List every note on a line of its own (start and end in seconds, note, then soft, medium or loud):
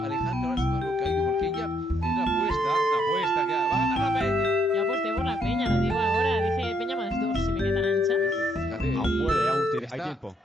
0.00 0.21 E4 medium
0.09 0.35 A5 medium
0.20 0.39 B1 medium
0.33 0.51 B3 medium
0.33 0.56 G5 medium
0.56 0.76 C2 medium
0.56 0.75 E4 medium
0.56 1.74 G5 medium
0.82 1.00 G4 medium
1.05 1.24 E2 medium
1.05 1.42 G4 medium
1.41 1.79 E2 medium
1.54 1.91 E4 medium
1.90 2.09 E2 medium
2.01 2.21 B3 medium
2.01 2.51 A5 medium
2.26 2.45 D2 medium
2.26 2.45 F4 medium
2.49 3.26 D3 medium
2.49 2.69 A4 medium
2.49 3.00 C6 loud
2.75 3.12 A4 medium
2.99 3.25 B5 medium
3.23 3.60 F4 medium
3.23 3.46 A5 medium
3.47 3.98 A5 medium
3.72 3.81 B1 medium
3.72 3.91 C4 medium
3.96 4.15 A1 medium
3.96 4.15 E4 medium
3.96 4.22 G5 medium
4.20 4.39 G1 medium
4.20 4.39 G4 medium
4.20 4.68 E5 medium
4.45 4.81 G4 medium
4.68 5.19 E5 medium
4.93 5.30 E4 medium
5.17 5.27 E2 medium
5.17 5.42 G5 medium
5.40 5.51 A1 medium
5.40 5.60 B3 medium
5.40 5.92 F5 medium
5.66 5.85 F1 loud
5.66 5.84 F4 medium
5.90 6.65 F2 medium
5.90 6.08 A4 medium
5.90 6.40 A5 medium
6.14 6.51 A4 medium
6.39 6.65 G5 medium
6.63 6.99 F4 medium
6.63 6.87 F5 medium
6.88 7.36 F5 medium
7.11 7.20 D2 medium
7.11 7.29 C4 medium
7.34 7.53 E1 medium
7.34 7.54 E4 medium
7.34 7.59 E5 medium
7.59 7.78 G1 medium
7.59 7.78 G4 medium
7.59 8.04 D5 medium
7.84 8.20 G4 medium
8.08 8.57 D5 medium
8.32 8.69 E4 medium
8.55 8.65 E2 medium
8.55 8.80 E5 medium
8.80 8.89 C2 medium
8.80 8.99 C4 medium
9.04 9.23 D2 medium
9.04 9.23 F4 medium
9.28 9.79 D3 medium
9.28 9.47 A4 medium
9.28 9.73 E6 loud
9.53 9.79 A4 medium